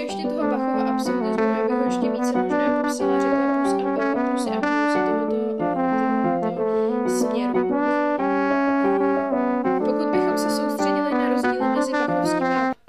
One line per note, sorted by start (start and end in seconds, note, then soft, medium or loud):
0.08 0.21 G3 medium
0.08 0.22 G4 medium
0.08 0.22 G5 medium
0.24 0.37 B3 medium
0.24 0.38 B4 medium
0.24 0.38 D5 medium
0.41 0.54 A3 medium
0.41 0.58 D4 loud
0.41 0.54 A4 medium
0.41 0.54 C5 medium
0.57 1.05 C4 loud
0.73 0.86 A3 medium
0.73 0.87 A4 medium
0.73 0.87 C5 medium
0.89 1.02 A3 medium
0.89 1.03 A4 medium
0.89 1.03 C5 medium
1.05 1.32 F#3 medium
1.05 1.23 B3 loud
1.05 1.32 F#4 loud
1.05 1.32 F#5 medium
1.21 1.37 A3 loud
1.38 1.68 A3 loud
1.38 1.51 A3 medium
1.38 1.51 A4 medium
1.38 1.51 C5 medium
1.54 1.80 A3 medium
1.54 1.81 A4 medium
1.54 1.81 C5 medium
1.69 2.03 B3 loud
1.86 2.00 F#3 medium
1.86 2.00 F#4 medium
1.86 2.00 F#5 medium
2.02 2.17 A3 medium
2.02 2.29 B3 medium
2.02 2.29 B4 medium
2.02 2.29 D5 medium
2.18 2.33 B3 loud
2.34 2.48 F#3 loud
2.34 2.41 B3 loud
2.34 2.48 F#4 medium
2.34 2.49 F#5 medium
2.50 2.64 B3 medium
2.50 2.81 D4 loud
2.50 2.64 B4 medium
2.50 2.64 D5 medium
2.67 2.94 B3 medium
2.67 2.94 B4 medium
2.67 2.94 D5 medium
2.83 2.91 D4 loud
3.00 3.26 G3 medium
3.00 3.77 C#4 loud
3.00 3.27 G4 medium
3.00 3.27 G5 medium
3.32 3.45 C#4 medium
3.32 3.45 C#5 medium
3.32 3.46 E5 medium
3.48 3.62 C#4 medium
3.48 3.62 C#5 medium
3.48 3.62 E5 medium
3.64 3.91 G3 medium
3.64 3.91 G4 loud
3.64 3.91 G5 medium
3.83 3.97 C#4 loud
3.96 4.10 C#4 medium
3.96 4.13 C#4 loud
3.96 4.10 C#5 medium
3.96 4.10 E5 medium
4.13 4.48 B3 medium
4.13 4.40 C#4 medium
4.13 4.40 C#5 medium
4.13 4.40 E5 medium
4.46 4.59 G3 medium
4.46 4.62 A3 medium
4.46 4.59 G4 medium
4.46 4.60 G5 medium
4.61 4.88 D4 medium
4.61 5.29 D4 loud
4.61 4.88 D5 medium
4.95 5.08 F#3 loud
4.95 5.08 F#4 loud
4.95 5.08 F#5 loud
5.11 5.24 A3 medium
5.11 5.24 A4 medium
5.11 5.24 D5 medium
5.28 5.54 A3 medium
5.28 5.54 A4 medium
5.28 5.54 D5 medium
5.58 5.86 F3 medium
5.58 5.74 D4 medium
5.58 5.86 F4 medium
5.58 5.86 F5 medium
5.76 6.36 C4 loud
5.91 6.05 A3 medium
5.91 6.05 A4 medium
5.91 6.05 C5 medium
6.08 6.21 A3 medium
6.08 6.21 A4 medium
6.08 6.22 C5 medium
6.23 6.50 F3 loud
6.23 6.50 F4 loud
6.23 6.51 F5 medium
6.42 6.49 A3 medium
6.56 6.70 A3 medium
6.56 6.91 A3 medium
6.56 6.70 A4 medium
6.56 6.70 C5 medium
6.73 6.99 A3 medium
6.73 7.00 A4 medium
6.73 7.00 C5 medium
6.89 7.24 B3 medium
7.05 7.18 F#3 medium
7.05 7.19 F#4 medium
7.05 7.19 F#5 medium
7.20 7.40 A3 medium
7.20 7.47 B3 medium
7.20 7.47 B4 medium
7.20 7.48 D5 medium
7.39 7.54 B3 medium
7.53 7.67 F#3 loud
7.53 7.62 B3 medium
7.53 7.67 F#4 medium
7.53 7.67 F#5 loud
7.69 7.83 B3 medium
7.69 8.16 D4 loud
7.69 7.83 B4 medium
7.69 7.83 D5 medium
7.86 8.12 B3 medium
7.86 8.12 B4 medium
7.86 8.13 D5 medium
8.18 8.45 G3 medium
8.18 8.96 C#4 loud
8.18 8.45 G4 medium
8.18 8.45 G5 medium
8.50 8.64 C#4 medium
8.50 8.64 C#5 medium
8.50 8.64 E5 medium
8.67 8.80 C#4 medium
8.67 8.80 C#5 medium
8.67 8.81 E5 medium
8.84 9.10 G3 loud
8.84 9.10 G4 loud
8.84 9.10 G5 loud
9.00 9.34 C#4 loud
9.16 9.29 C#4 medium
9.16 9.29 C#5 medium
9.16 9.29 E5 medium
9.32 9.63 B3 medium
9.32 9.58 C#4 medium
9.32 9.58 C#5 medium
9.32 9.59 E5 medium
9.64 9.77 F#3 medium
9.64 9.79 C4 medium
9.64 9.78 F#4 medium
9.64 9.78 F#5 medium
9.80 10.07 A3 medium
9.80 10.73 D4 medium
9.80 10.07 A4 medium
9.80 10.07 C5 medium
10.13 10.26 F#3 loud
10.13 10.26 F#4 loud
10.13 10.26 F#5 loud
10.30 10.42 A3 medium
10.30 10.43 A4 medium
10.30 10.43 C5 medium
10.45 10.72 A3 medium
10.45 10.72 A4 medium
10.45 10.72 C5 medium
10.78 10.91 G3 loud
10.78 11.08 D4 loud
10.78 10.91 G4 medium
10.78 10.91 G5 medium
11.10 11.41 B3 loud
11.10 11.37 D4 medium
11.10 11.37 D5 medium
11.10 11.37 D6 medium
11.43 11.51 B3 loud
11.43 11.56 F#4 medium
11.43 11.56 F#5 medium
11.43 11.56 F#6 medium
11.59 11.72 A3 medium
11.59 11.74 C4 loud
11.59 11.72 A4 medium
11.59 11.72 A5 medium
11.75 12.01 C4 medium
11.75 11.83 D4 medium
11.75 12.01 C5 medium
11.75 12.02 C6 medium
11.92 12.07 D4 loud
12.08 12.21 F3 loud
12.08 12.26 D4 loud
12.08 12.21 F4 medium
12.08 12.21 F5 medium
12.23 12.50 F3 medium
12.23 12.40 D#4 loud
12.23 12.50 F4 medium
12.23 12.50 F5 medium
12.41 12.70 C4 loud
12.56 12.69 C4 medium
12.56 12.69 C5 medium
12.56 12.69 C6 medium